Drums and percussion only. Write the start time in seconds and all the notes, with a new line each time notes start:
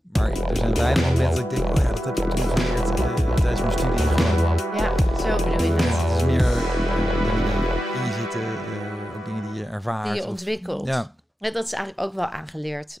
0.15 kick, closed hi-hat
0.36 closed hi-hat
0.56 closed hi-hat
0.76 open hi-hat
0.96 snare, closed hi-hat
1.16 closed hi-hat
1.36 closed hi-hat
1.56 closed hi-hat
1.76 kick, closed hi-hat
1.97 closed hi-hat
2.17 closed hi-hat
2.37 open hi-hat
2.57 snare, closed hi-hat
2.77 closed hi-hat
2.97 closed hi-hat
3.17 kick, closed hi-hat
3.38 kick, closed hi-hat
3.58 closed hi-hat
3.78 closed hi-hat
3.98 open hi-hat
4.18 snare, closed hi-hat
4.38 closed hi-hat
4.58 closed hi-hat
4.79 closed hi-hat
4.99 kick, closed hi-hat
5.19 closed hi-hat
5.39 closed hi-hat
5.59 open hi-hat
5.79 snare, closed hi-hat
5.99 closed hi-hat
6.20 closed hi-hat
6.40 kick, crash